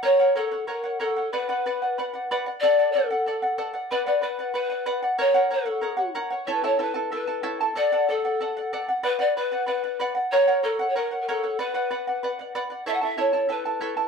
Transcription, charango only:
X:1
M:2/4
L:1/16
Q:1/4=94
K:Bm
V:1 name="Charango"
[^Acf] [Acf] [Acf] [cf] [Acf] [cf] [Acf] [cf] | [Bdf] [Bdf] [Bdf] [df] [Bdf] [df] [Bdf] [df] | [Adf] [Adf] [Adf] [df] [Adf] [df] [Adf] [df] | [Bdf] [Bdf] [Bdf] [df] [Bdf] [df] [Bdf] [df] |
[^Acf] [Acf] [Acf] [cf] [Acf] [cf] [Acf] [cf] | [EAcea] [EAcea] [EAea] [EAa] [EAea] [EAa] [EAcea] [EAa] | [Adf] [Adf] [Adf] [df] [Adf] [df] [Adf] [df] | [Bdf] [Bdf] [Bdf] [df] [Bdf] [df] [Bdf] [df] |
[^Acf] [Acf] [Acf] [cf] [Acf] [cf] [Acf] [cf] | [Bdf] [Bdf] [Bdf] [df] [Bdf] [df] [Bdf] [df] | [EAcea] [EAa] [EAcea] [EAa] [EAea] [EAa] [EAcea] [EAa] |]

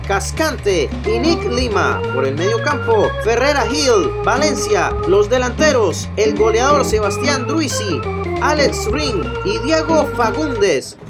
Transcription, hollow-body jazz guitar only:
X:1
M:4/4
L:1/8
Q:"Swing" 1/4=181
K:Eb
V:1 name="Hollow-body jazz guitar"
z8 | z8 | z8 | z2 [A,^CD] z4 z |
z [A,^CD] z3 [A,CD] z2 | [F,=A,E^G] z6 z | z3 [F,=A,E^G] z4 | z3 [A,^CD] z4 |]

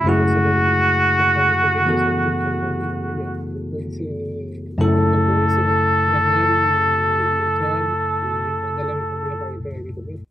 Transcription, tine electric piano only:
X:1
M:4/4
L:1/8
Q:"Swing" 1/4=44
K:F#m
V:1 name="Tine electric piano"
[F,,C,A,EG]3 [E,B,FA]4- [E,B,FA] | [F,,C,A,EA]8 |]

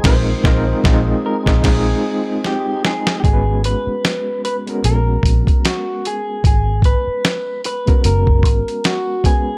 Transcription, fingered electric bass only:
X:1
M:4/4
L:1/16
Q:"Swing 16ths" 1/4=75
K:G#m
V:1 name="Fingered electric bass" clef=bass
A,,,2 A,,,2 A,,,2 z A,,, A,,,2 z6 | G,,,3 z4 z A,,,2 A,,, z4 z | G,,,3 z4 z F,,,2 G,,, z4 z |]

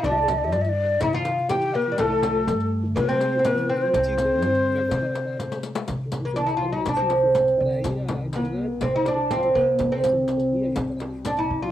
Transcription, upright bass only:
X:1
M:4/4
L:1/8
Q:1/4=123
K:none
V:1 name="Upright bass" clef=bass
C,,2 G,,2 C,4 | C,,2 G,,2 C,4 | C,,2 G,,2 C,4 | C,4 C,3 C, |
C,4 C,3 C, | C,4 C,3 C, |]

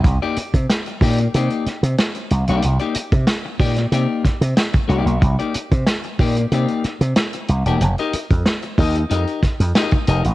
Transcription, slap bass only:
X:1
M:4/4
L:1/16
Q:1/4=93
K:Cdor
V:1 name="Slap bass" clef=bass
C,, z2 C, z2 B,,2 C, z2 C, z2 C,, _C,, | C,, z2 C, z2 B,,2 C, z2 C, z2 C,, _C,, | C,, z2 C, z2 B,,2 C, z2 C, z2 C,, =E,,, | F,,, z2 F,, z2 E,,2 F,, z2 F,, z2 F,,, A,,, |]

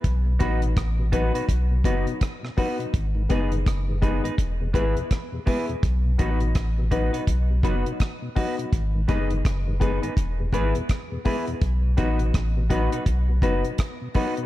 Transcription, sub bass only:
X:1
M:4/4
L:1/16
Q:"Swing 16ths" 1/4=83
K:Bmix
V:1 name="Sub bass" clef=bass
B,,,2 A,,,2 A,,,3 z B,,,2 F,,, z4 z | G,,,2 F,,,2 F,,,3 z E,,,2 G,,, z4 z | B,,,2 A,,,2 A,,,3 z B,,,2 F,,, z4 z | G,,,2 F,,,2 F,,,3 z E,,,2 G,,, z4 z |
B,,,2 A,,,2 A,,,3 z B,,,2 F,,, z4 z |]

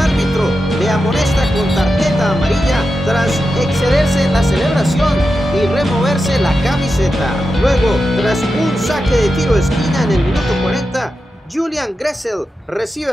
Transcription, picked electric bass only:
X:1
M:4/4
L:1/8
Q:"Swing" 1/4=93
K:B
V:1 name="Picked electric bass" clef=bass
F,,, F,,, F,, C,, F,,, F,,, F,,, F,,, | F,,, F,,, F,,, F,,, F,,, C,, E,, F,,, | F,,, F,,, F,, C,, F,,, F,,, F,,, C,, | B,,, B,,, B,,, E,,, F,,, C,, E,, A,,, |
B,,, z6 z |]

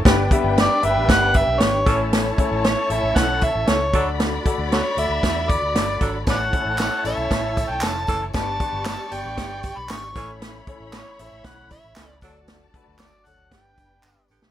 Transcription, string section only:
X:1
M:4/4
L:1/8
Q:1/4=116
K:Amix
V:1 name="String section"
[DBg]6- [DBg] [Eca]- | [Eca]6- [Eca] [Fdb]- | [Fdb]8 | [Eca]8 |
[Gdc']6- [Gdc'] [Ecb]- | [Ecb]6- [Ecb] [Fda]- | [Fda]4 [DBg]4 |]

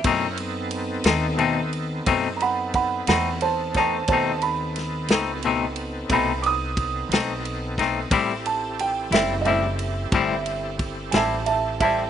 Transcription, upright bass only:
X:1
M:12/8
L:1/8
Q:3/8=60
K:Bphr
V:1 name="Upright bass" clef=bass
F,,3 ^D,,3 F,,3 E,,3 | ^D,,3 ^C,,3 =C,,3 B,,,3 | A,,,3 F,,,3 G,,,3 A,,,3 |]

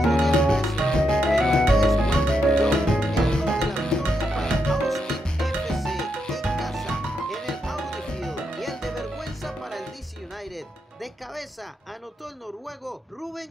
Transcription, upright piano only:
X:1
M:4/4
L:1/8
Q:1/4=202
K:C#m
V:1 name="Upright piano"
[^A,,^A,^A]2 [C,Cc] [F,Ff]2 [D,Dd]2 [G,Gg]- | [G,Gg] [E,Ee]2 [Ccc']2 [G,Gg] [Ccc']2 | [C,Cc]2 [E,Ee] [G,Gg]2 [E,Ee]2 [G,Gg] | z3 d (3e f e d c |
=c z3 c _e f a | g B d g f a c' b | [b^b] d f a g ^B [=d^d] f | (3e d e f d c e z [F^Bdf]- |
[F^Bdf] [GBdg] z4 z [=Begb]- | [Begb] [cegc'] z4 z [^Bfg^b]- | [^Bfg^b] [dgbd'] z6 |]
V:2 name="Upright piano"
z8 | z8 | z8 | z [E,B,D]4 [E,B,D] z2 |
[F,=C_E]3 z4 z | z3 [E,B,D]4- [E,B,D] | z3 [F,^B,D]4- [F,B,D] | [E,B,D] z2 [E,B,D] z4 |
[F,^B,D]3 z [F,B,D] z3 | z [E,B,D]3 z [E,B,D] z2 | z3 [F,^B,D] z4 |]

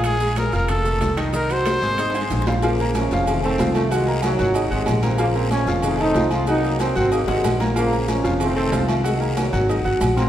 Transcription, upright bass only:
X:1
M:4/4
L:1/8
Q:1/4=187
K:Bbm
V:1 name="Upright bass" clef=bass
B,,,3 F,,,3 C,,2- | C,,3 A,,,3 B,,,2- | B,,,3 F,,,3 C,,2- | C,,3 A,,,2 A,,, B,,,2- |
B,,,3 F,,,3 C,,2- | C,,3 A,,,2 A,,, B,,,2- | B,,,3 F,,,3 C,,2- | C,,3 A,,,2 A,,, B,,,2 |]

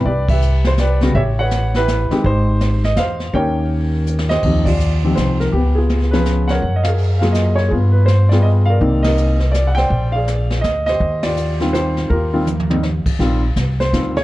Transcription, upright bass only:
X:1
M:3/4
L:1/8
Q:"Swing" 1/4=164
K:Ebmix
V:1 name="Upright bass" clef=bass
C,,6 | =A,,,4- A,,, z | A,,,4 _F,,2 | E,,6 |
[K:Eb] E,,4 C,,2 | _D,,6 | _G,,6 | G,,6 |
C,,6 | B,,,4 D,,2 | E,,6 | E,,4- E,, z |
B,,,2 C,,2 D,,2 |]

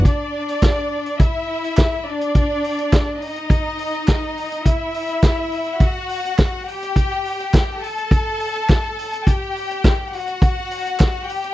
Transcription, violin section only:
X:1
M:4/4
L:1/8
Q:1/4=104
K:Em
V:1 name="Violin section"
[Dd]4 [Ee]3 [Dd]- | [Dd]3 [^D^d]4- [Dd] | [Ee]4 [Ff]3 [Gg]- | [Gg]3 [Aa]4- [Aa] |
[Gg]3 [Ff]4 [Gg] |]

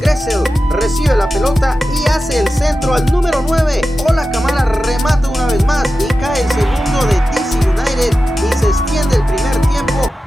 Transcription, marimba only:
X:1
M:4/4
L:1/16
Q:"Swing 16ths" 1/4=119
K:Edor
V:1 name="Marimba"
E e z D z e E z2 e E E z B z B, | E e z D z e E z2 e E E z B z B, | E e z D z e E z2 e E E z B z B, | E e z D z e E z2 e E E z B z B, |
E e z C z e E z2 e E E z B z B, |]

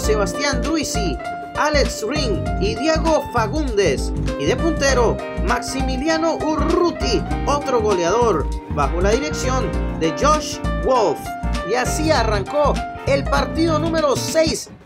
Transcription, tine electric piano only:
X:1
M:4/4
L:1/8
Q:"Swing 16ths" 1/4=99
K:Cdor
V:1 name="Tine electric piano"
[CDFA]6- [CDFA] [CEGA]- | [CEGA]4- [CEGA] [CEGA]3 | [CEGAB]8 | [DEGB]6 [DEGB]2 |
[CDFGA]6- [CDFGA] [CEGA]- | [CEGA]4 [CDFA]4 |]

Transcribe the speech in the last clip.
Sebastián Druisi, Alex Ring y Diego Fagundes. Y de puntero, Maximiliano Urruti, otro goleador, bajo la dirección de Josh Wolf. Y así arrancó el partido número 6